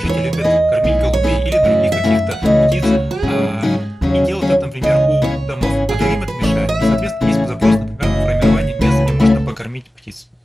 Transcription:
0.03 E2 E3 B3 D#4 G#4
0.09 C#5
0.33 D#5
0.44 E3 B3 D#4 G#4
0.83 B1 E3 B3 D#4 G#4
1.13 C#5
1.23 E3 B3 D#4 G#4
1.52 D#5
1.62 F#2 C#3 E3 A3 C#4 F#4
1.92 E5
2.04 C#3 E3 A3 C#4 F#4
2.31 F#5
2.42 C#2 C#3 E3 A3 C#4 F#4 D#5
2.72 C#5
2.82 C#3 E3 A3 C#4 F#4
3.11 G#4
3.22 G#2 C#3 F#3 C#4 D#4 G#4
3.62 C#3 F#3 C#4 D#4 G#4
4.01 D#2 C#3 F#3 C#4 D#4 G#4
4.13 F#4
4.41 C#3 F#3 C#4 D#4 G#4
4.81 C#2 C#3 E3 B3 C#4 G#4 D#5
5.22 C#3 E3 B3 C#4 G#4 C#5
5.61 G#1 C#3 E3 B3 C#4 G#4 B4
5.89 G#4
6.00 C#3 E3 B3 C#4 G#4
6.28 B4
6.41 A1 C#3 E3 A3 C#4 G#4 C#5
6.69 E5
6.80 C#3 E3 A3 C#4 G#4
7.21 A1 C#3 E3 A3 C#4 G#4
7.61 G#1 C#3 E3 A3 C#4 G#4
8.01 F#1 C#3 E3 A3 C#4 F#4 D#5
8.41 C#3 E3 A3 C#4 F#4 C#5
8.79 C#2 C#3 E3 A3 C#4 F#4 B4
9.08 A4
9.20 C#3 E3 A3 C#4 F#4

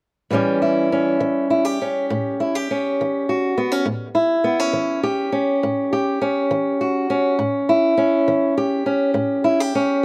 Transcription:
0.30 A2 E3 G3 C#4 G4
0.62 E4
0.92 C#4
1.20 E3
1.50 E4
1.65 G4
1.82 C#4
2.10 A2
2.40 E4
2.55 G4
2.71 C#4
3.01 E3
3.29 F#4
3.58 B3
3.72 C#4
3.85 A2
4.15 E4
4.44 B3
4.59 C#4
4.73 E3
5.03 G4
5.32 C#4
5.63 A2
5.93 G4
6.21 C#4
6.51 E3
6.81 F#4
7.10 C#4
7.39 A2
7.69 E4
7.97 C#4
8.28 E3
8.58 G4
8.86 C#4
9.14 A2
9.44 E4
9.60 G4
9.75 C#4

